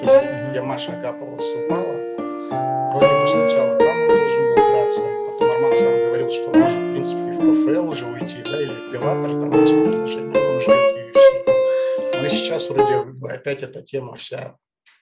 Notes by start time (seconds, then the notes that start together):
0.04 A#2 D4
0.88 F3
1.38 A#4
1.69 F3 F4
2.18 D4
2.51 C3
3.01 D3 C#5
3.33 D#3 A#3
3.80 A#4
4.09 A#4
4.13 G3
4.57 G#4
4.97 A#2
5.41 A#4
5.71 F4
5.79 G3
6.54 F4
6.58 A#2 F3 D4
7.39 F3 D4
7.45 D#4
7.91 F4
8.21 F3 D4
8.45 F4
8.69 D4
9.01 D3
9.52 D#3 A4
9.85 F3 A3 F4
10.35 C5
10.66 A3 C#5
11.15 C5
11.47 C3 C5
11.98 D4
12.13 F4
12.31 A3 F4
12.78 G#4